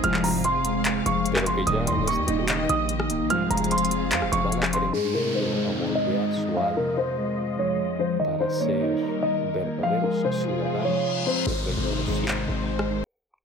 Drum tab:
HH |x-----o-----x-----x-----x-----x-----x-----x-----|x-----x-----x-----x-----x-----x-----x-----x-----|x-----x-x-x-x-x-x-x-----x-----x-----x-----x-----|------------------------------------------------|
CP |---x--------------------x--------------x--------|------------------------x-----------------------|------------------------x--------------x--------|------------------------------------------------|
SD |---------------------------------------r--------|---------------------------------------r--------|---------------------------r-----------r--------|------------------------------------------------|

HH |------------------------------------------------|------------------------------------------------|------------------------------------------------|------------------------------------------------|
CP |------------------------------------------------|------------------------------------------------|------------------------------------------------|------------------------x-----------------------|
SD |------------------------------------------------|------------------------------------------------|------------------------------------------------|---------------------------------------r--------|